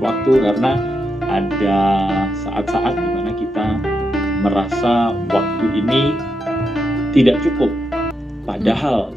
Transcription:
grand piano
0.04 E4
0.34 D4
0.63 F4
1.21 F4
1.51 D4
2.09 D4
2.67 F4
2.97 F4
3.55 D4
3.84 G4
4.13 D4
4.71 F4
5.30 E4
5.59 D4
5.88 E4
6.46 E4
6.75 D4
7.34 D4
7.92 E4

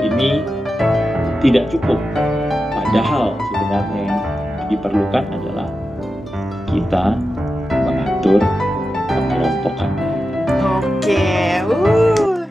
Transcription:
grand piano
Already playing: D#5
0.11 G2 D5
0.30 D#5
0.45 G3 C4 G4
0.65 D5
0.79 A1 A2 A4 C#5 E5
1.14 E1 E2
1.48 A3 C#4 G4
1.82 A1 A2
2.15 D3 C5 D5 F#5
2.50 A3 C4 D4 G5
2.72 A5
2.85 A2 B5
3.05 C6
3.20 A3 C4 D4
3.40 B5
3.54 G2 A5
3.73 G5
3.89 G3 B3 D4
4.08 D5 F#5 A5
4.24 D2
4.58 F#3 A3 D4 F#5
4.93 G2 B4 D5 G5
5.29 G3 B3 D4
5.63 D2
5.98 G3 B3 D4
6.33 G2
6.67 A1 A2
7.02 B1 B2
7.37 D2 D3
7.70 C2 C3 E4 E5
8.06 G3 C4 F#4 F#5
8.27 G4 G5
8.41 G1 G2 A4 A5
8.60 B4 B5
8.76 G3 C4
8.94 A4 A5
9.09 C2 C3 G4 G5
9.30 F#4 F#5
9.44 G3 C4 G4 G5
9.79 G1 G2
9.98 E4 E5
10.12 G3 C4
10.33 E4 E5
10.47 C2 C3 D4 D5
10.82 G3 C4 C5
11.03 D#4 D#5
11.16 G1 G2 D4 D5
11.35 D#4 D#5
11.51 G3 C4
11.70 D4 D5
11.85 A1 A2 E4 E5
12.18 G3 C#4 E4

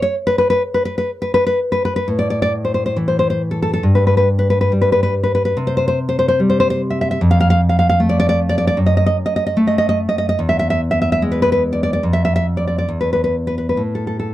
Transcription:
nylon-string guitar
0.02 C#5
0.27 B4
0.38 B4
0.50 B4
0.74 B4
0.85 B4
0.98 B4
1.22 B4
1.34 B4
1.47 B4
1.72 B4
1.85 B4
1.96 B4
2.08 A2
2.19 D5
2.30 D5
2.42 D5
2.65 C5
2.74 C5
2.86 C5
2.96 E3
3.08 C5
3.19 C5
3.30 C5
3.51 A4
3.62 A4
3.73 A4
3.83 G2
3.95 B4
4.07 B4
4.17 B4
4.39 B4
4.50 B4
4.61 B4
4.72 G3
4.81 B4
4.92 B4
5.03 B4
5.23 B4
5.35 B4
5.45 B4
5.57 C3
5.67 C5
5.77 C5
5.88 C5
6.09 C5
6.19 C5
6.28 C5
6.40 G3
6.50 C5
6.60 C5
6.70 C5
6.90 E5
7.01 E5
7.11 E5
7.21 F2
7.31 F5
7.40 F5
7.50 F5
7.69 F5
7.79 F5
7.89 F5
8.00 A3
8.09 D5
8.20 D5
8.29 D5
8.49 D5
8.58 D5
8.67 D5
8.77 F#2
8.86 D#5
8.97 D#5
9.06 D#5
9.26 D#5
9.36 D#5
9.46 D#5
9.57 A3
9.67 D#5
9.78 D#5
9.89 D#5
10.09 D#5
10.18 D#5
10.29 D#5
10.39 E2
10.49 E5
10.59 E5
10.70 E5
10.91 E5
11.02 E5
11.12 E5
11.22 G#3
11.31 B4
11.42 B4
11.52 B4
11.73 D5
11.83 D5
11.93 D5
12.03 F2
12.13 E5
12.25 E5
12.36 E5
12.57 D5
12.67 D5
12.78 D5
12.88 E2
13.01 B4
13.13 B4
13.24 B4
13.47 B4
13.58 B4
13.69 B4
13.77 A2
13.95 A4
14.07 A4
14.19 A4

